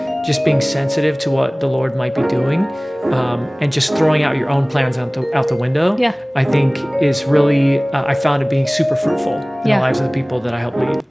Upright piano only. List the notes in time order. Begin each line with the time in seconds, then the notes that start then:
Already playing: G#3 C4 D#4 G4 A#4
0.45 G#3 C#4 D#4
0.50 E4 A#4
2.16 G#3 C#4 F4
2.22 F#4 A#4
3.02 G#3 C#4 F4
3.08 F#4 C5
3.88 G#3 C4 D#4
3.94 G4 A4
4.02 A#4
6.45 C3 G#3 D#4
6.51 G4 A#4
7.31 G#3 C#4 D#4
7.36 E4 A#4
9.02 G#3 C#4 F4
9.08 F#4 A#4
9.88 G#3 C#4 F4
9.93 F#4 C5
10.73 G#3 C4 D#4
10.79 G4 A4
10.87 A#4